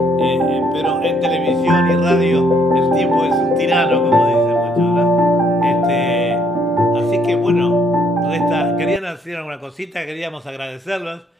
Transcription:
Already playing: F2 C3 G4 C5 A5
0.20 C4 A5
0.40 D4 G5
0.62 C4 A5
0.84 G5
1.04 C5
1.24 G5
1.47 C4 C5
1.67 F2 A5 C6 G6
1.74 A6
1.89 C5
2.10 G4
2.31 C3
2.51 C5
2.70 C4 A5
2.91 D4 G5
3.11 C4 A5
3.31 G5
3.51 C5
3.71 G5
3.91 C4 C5
4.12 A#2 A5
4.34 D5
4.55 F4
4.76 F3
4.97 D5
5.18 D4 A5
5.39 G5
5.61 D4 A5
5.83 F5
6.07 D5
6.30 F5
6.55 D4 D5
6.77 A#2 A5
7.03 D5
7.25 F4
7.47 F3
7.71 D5
7.93 D4 A5
8.16 G5
8.39 D4 A5
8.61 F5
8.85 D5

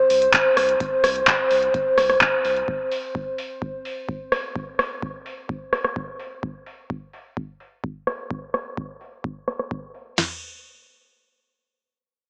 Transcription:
Already playing: C5
0.10 C2, open hi-hat
0.22 closed hi-hat
0.34 kick, clap, closed hi-hat
0.57 C2, cross-stick, open hi-hat
0.69 closed hi-hat
0.80 kick, closed hi-hat
1.04 C2, cross-stick, open hi-hat
1.16 closed hi-hat
1.27 kick, clap, closed hi-hat
1.51 C2, open hi-hat
1.63 closed hi-hat
1.74 kick, closed hi-hat
1.98 C2, cross-stick, open hi-hat
2.10 cross-stick, open hi-hat
2.21 kick, clap, closed hi-hat
2.45 C2, open hi-hat
2.56 closed hi-hat
2.68 kick
2.92 open hi-hat
3.15 kick
3.38 open hi-hat
3.62 kick
3.85 open hi-hat
4.09 kick
4.32 cross-stick, open hi-hat
4.56 kick
4.79 cross-stick, open hi-hat
5.02 kick
5.26 open hi-hat
5.49 kick
5.73 cross-stick, open hi-hat
5.85 cross-stick, open hi-hat
5.96 kick
6.20 open hi-hat
6.43 kick
6.66 open hi-hat
6.90 kick
7.13 open hi-hat
7.37 kick
7.60 open hi-hat
7.84 kick
8.07 cross-stick, open hi-hat
8.31 kick
8.54 cross-stick, open hi-hat
8.77 kick
9.01 open hi-hat
9.24 kick
9.48 cross-stick, open hi-hat
9.59 cross-stick, open hi-hat
9.71 kick
9.95 open hi-hat
10.18 snare, floor tom, crash

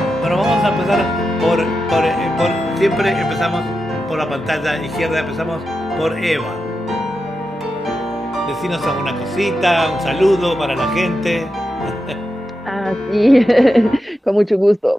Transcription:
Already playing: C1 C2 C4 C5
0.22 D#3 G#3 C4
0.44 C1 C2 G#4 G#5
0.71 D#3 G#3 C4
0.92 F1 F2 F4 F5
1.18 F3 A3 C4
1.40 F1 F2 A4 A5
1.67 F3 A3 C4
1.89 C1 C2 G4 G5
2.16 E3 A#3 C4
2.38 C1 C2 E4 E5
2.66 E3 A#3 C4
2.91 D1 D2 F5
2.99 G5
3.07 F5
3.15 F3 A3 G5
3.23 F5
3.31 G5
3.39 D1 D2 F5
3.47 G5
3.53 F4 F5
3.66 F3 A3
3.89 C1 C2 C4 C5
4.18 F3 A3 C4
4.43 C1 C2
4.69 E3 G3 C4
4.92 F1 F2 A4 F5 A5
5.07 F3
5.20 A3
5.32 C4
5.44 F4
5.56 C4
5.66 A3 G4 G5
5.80 F4
5.90 A1 A2 F4 C5 F5
6.04 A3
6.17 C4
6.28 A3
6.38 F3 C5 A5 C6
6.53 A3
6.65 F3
6.78 A3
6.87 G1 G2 A#4 G5 A#5
7.02 D3
7.14 A#3
7.26 D4
7.39 A#3
7.51 D4
7.61 A#3 A4 A5
7.75 D4
7.85 A#1 A#2 G4 D5 G5
7.99 A#3
8.12 D4
8.23 A#3
8.33 D4 D5 A#5 D6
8.47 A#3
8.60 D3
8.71 D4
8.81 G1 G2 D5 B5 D6
8.96 F3
9.08 B3
9.20 D4
9.32 F4
9.44 B4
9.56 F4
9.68 D4
9.78 C2 C5 G5 C6
9.93 E3
10.05 A#3
10.17 D4
10.30 E4
10.42 A#4
10.54 E4
10.67 D4
10.77 D2 D5 A5 D6
10.93 F3
11.05 A3
11.17 D4
11.30 C2
11.43 G3
11.54 A#3 G4 G5
11.69 E4
11.77 F2 F3 A3 C4 F4 C5 F5
11.81 F1
12.85 D2 A3
13.00 F4
13.12 G4
13.24 F4
13.37 A2
13.49 D5
13.59 C4 A4
13.73 F4
13.83 A#1 A#2 A#3

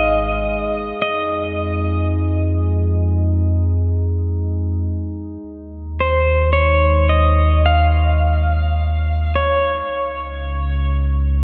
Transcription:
Already playing: G#1 G#3 D#4 D#5
0.99 F2 D#5
5.44 D#2
6.00 C5
6.53 C#5
7.09 D#5
7.66 F5
9.36 C#5
9.88 C#2

